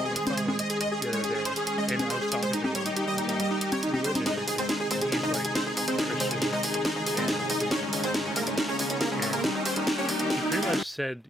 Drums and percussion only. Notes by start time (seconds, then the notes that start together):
0.16 closed hi-hat
0.27 closed hi-hat, high conga
0.37 closed hi-hat
0.48 high conga
0.59 closed hi-hat
0.70 closed hi-hat
0.81 closed hi-hat
1.02 closed hi-hat
1.13 closed hi-hat
1.24 closed hi-hat
1.45 closed hi-hat
1.56 closed hi-hat
1.67 closed hi-hat
1.89 closed hi-hat
1.99 closed hi-hat, high conga
2.10 closed hi-hat
2.32 closed hi-hat
2.43 closed hi-hat
2.53 closed hi-hat
2.64 high conga
2.75 closed hi-hat
2.86 closed hi-hat
2.96 closed hi-hat
3.18 closed hi-hat
3.29 closed hi-hat
3.40 closed hi-hat
3.61 closed hi-hat
3.72 closed hi-hat, high conga
3.83 closed hi-hat
3.94 high conga
4.04 closed hi-hat
4.15 closed hi-hat, high conga
4.26 snare, closed hi-hat
4.48 open hi-hat
4.58 closed hi-hat
4.69 snare, closed hi-hat
4.91 open hi-hat
5.01 closed hi-hat
5.12 snare, closed hi-hat
5.34 open hi-hat
5.45 closed hi-hat
5.55 snare, closed hi-hat
5.77 open hi-hat
5.88 closed hi-hat
5.99 snare, closed hi-hat
6.20 open hi-hat
6.31 closed hi-hat
6.42 snare, closed hi-hat
6.63 open hi-hat
6.74 closed hi-hat
6.85 snare, closed hi-hat
7.06 open hi-hat
7.17 closed hi-hat
7.28 snare, closed hi-hat
7.50 open hi-hat
7.60 closed hi-hat
7.71 snare, closed hi-hat
7.93 open hi-hat
8.04 closed hi-hat
8.14 snare, closed hi-hat
8.36 open hi-hat
8.47 closed hi-hat
8.58 snare, closed hi-hat
8.79 open hi-hat
8.90 closed hi-hat
9.01 snare, closed hi-hat
9.22 open hi-hat
9.33 closed hi-hat
9.44 snare, closed hi-hat
9.65 open hi-hat
9.76 closed hi-hat
9.87 snare, closed hi-hat
10.09 open hi-hat
10.19 closed hi-hat
10.30 snare, closed hi-hat
10.52 open hi-hat
10.63 closed hi-hat
10.73 snare, closed hi-hat